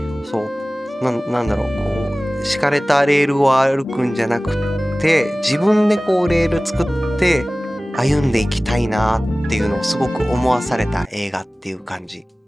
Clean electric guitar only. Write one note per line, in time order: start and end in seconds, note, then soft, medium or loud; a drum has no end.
4.46 muted clean electric guitar stroke soft
4.62 4.75 F4 soft
4.62 4.75 B4 medium
4.62 4.74 D#5 medium
4.76 muted clean electric guitar stroke soft
4.92 muted clean electric guitar stroke soft
5.06 muted clean electric guitar stroke soft
5.22 muted clean electric guitar stroke soft
5.53 5.65 F4 medium
5.53 5.65 B4 medium
5.53 5.65 D#5 medium
5.67 muted clean electric guitar stroke soft
5.83 muted clean electric guitar stroke soft
5.96 6.11 F4 medium
5.96 6.11 B4 medium
5.96 6.12 D#5 medium
6.26 muted clean electric guitar stroke soft
6.43 muted clean electric guitar stroke soft
6.57 6.68 F4 soft
6.57 6.68 B4 medium
6.57 6.69 D#5 medium
6.73 6.83 F4 soft
6.73 6.83 B4 soft
6.73 6.82 F5 medium
6.87 muted clean electric guitar stroke soft
7.03 7.16 D#4 medium
7.03 7.15 A#4 medium
7.03 7.15 D5 medium
7.17 muted clean electric guitar stroke soft
7.33 muted clean electric guitar stroke soft
7.47 muted clean electric guitar stroke soft
7.64 muted clean electric guitar stroke soft
7.94 8.07 D#4 medium
7.94 8.06 A#4 medium
7.94 8.06 D5 medium
8.25 muted clean electric guitar stroke soft
8.38 8.51 A#3 medium
8.38 8.52 F4 medium
8.38 8.52 A4 medium
8.55 muted clean electric guitar stroke soft
8.69 muted clean electric guitar stroke soft
8.85 muted clean electric guitar stroke soft
8.98 9.09 A#3 medium
8.98 9.09 F4 medium
8.98 9.10 A4 medium
9.15 9.25 A#3 soft
9.15 9.24 F4 soft
9.15 9.24 A#4 medium
9.28 muted clean electric guitar stroke soft
9.44 9.57 C4 soft
9.44 9.58 F4 medium
9.44 9.58 A4 medium
9.59 muted clean electric guitar stroke soft
9.75 muted clean electric guitar stroke soft
9.89 muted clean electric guitar stroke soft
10.05 muted clean electric guitar stroke soft
10.35 10.47 C4 medium
10.35 10.47 F4 medium
10.35 10.46 A4 medium
10.48 muted clean electric guitar stroke soft
10.65 muted clean electric guitar stroke soft
10.78 10.92 C4 medium
10.78 10.93 F4 medium
10.78 10.93 A4 medium
10.95 muted clean electric guitar stroke soft